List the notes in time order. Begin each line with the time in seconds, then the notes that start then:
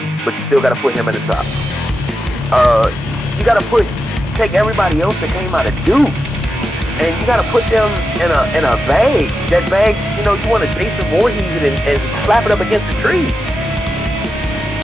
0.00 G#2 D#3
0.17 G#2 D#3 G#3
0.38 G#2 D#3
0.57 G#2 D#3
0.74 G#2 D#3 G#3
0.93 G#2 D#3, snare
1.13 G#2 D#3, snare
1.32 C#1 C#2, kick, crash
1.41 C#1 C#2
1.52 C#1 C#2
1.61 C#1 C#2
1.70 E1 E2, crash
1.89 C#1 C#2, kick
1.98 C#1 C#2
2.08 A1 A2, snare, crash
2.27 D#1 D#2, kick
2.37 C#1 C#2
2.46 crash
2.55 C#1 C#2
2.65 C#1 C#2, kick
2.75 C#1 C#2
2.83 F#1 F#2, kick, crash
2.94 C#1 C#2
3.04 C#1 C#2
3.13 C#1 C#2
3.21 C#1 C#2, crash
3.31 C#1 C#2
3.41 C#1 C#2, kick
3.50 muted distorted electric guitar stroke, muted picked electric bass stroke
3.59 A1 A2, snare, crash
3.79 kick
3.88 C#1 C#2
3.97 C#1 C#2, crash
4.07 G#1 G#2
4.17 C#1 C#2, kick
4.27 C#1 C#2
4.35 C#1 C#2, kick, crash
4.45 C#1 C#2
4.53 C#1 C#2
4.63 C#1 C#2
4.72 E1 E2, crash
4.91 C#1 C#2, kick
5.00 C#1 C#2
5.10 A1 A2, snare, crash
5.28 D#1 D#2, kick
5.39 C#1 C#2
5.48 crash
5.57 C#1 C#2
5.68 C#1 C#2, kick
5.76 C#1 C#2
5.86 F#1 F#2, kick, crash
5.95 C#1 C#2
6.06 C#1 C#2
6.16 C#1 C#2
6.25 C#1 C#2, crash
6.35 C#1 C#2
6.44 E1 E2, kick
6.63 snare, crash
6.72 C#1 C#2
6.82 D#1 D#2, kick
6.91 E1 E2
7.01 C#1 C#2, snare
7.21 floor tom
7.38 C#1 C#2 G#2 C#3 E5, kick, crash
7.60 C#1
7.68 kick
7.77 C#1, kick, crash
7.96 C#2, kick
8.15 C#1 D#5, snare, crash
8.34 C#1, kick
8.53 G#1, crash
8.72 C#1 C#2 G#2 C#3, kick
8.90 C#1 C#2 G#2 C#3, kick, crash
8.94 C#5
9.11 C#1 C5
9.20 kick
9.28 C#1 C#5, kick, crash
9.48 C#2 E5, kick
9.67 C#1, snare, crash
9.86 C#1, kick
10.05 G#1, crash
10.24 C#1 C#2 G#2 C#3, kick
10.41 G#1 G#2 D#3 G#3 D#5, kick, crash
10.64 G#1
10.72 kick
10.82 G#1, kick, crash
11.01 G#2, kick
11.20 G#1 D#5, snare, crash
11.39 G#1, kick
11.58 D#2, crash
11.76 G#1 G#2 D#3 G#3, kick
11.94 G#1 G#2 D#3 G#3 C5, kick, crash
12.13 G#1 C#5
12.25 kick
12.34 G#1 D#5, kick, crash
12.52 G#2 E5, kick
12.72 G#1 D#4 D#5, snare, crash
12.91 G#1 C4 C5, kick
13.10 D#2 C4 C5, crash
13.28 G#1 G#2 D#3 G#3, kick
13.46 C#1 C#2 G#2 C#3 E4 E5, kick, crash
13.68 C#1
13.77 kick
13.86 C#1, kick, crash
14.06 C#2, kick
14.24 C#1 D#4 D#5, snare, crash
14.44 C#1, kick
14.63 G#1, crash